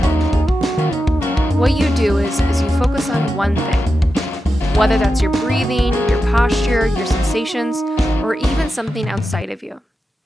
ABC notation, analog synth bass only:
X:1
M:4/4
L:1/16
Q:1/4=102
K:Ebdor
V:1 name="Analog synth bass" clef=bass
E,,2 E,, z E, E, z E,, z2 G,,2 E,,2 D,, z | E,,2 E,, z E, E, z E,, z2 E,,2 z2 D,, =G,,, | A,,,2 A,,, z A,, A,, z A,,, z2 B,,,2 A,,,2 G,,, z | A,,,2 z4 A,,,2 z A,,,2 z4 z |]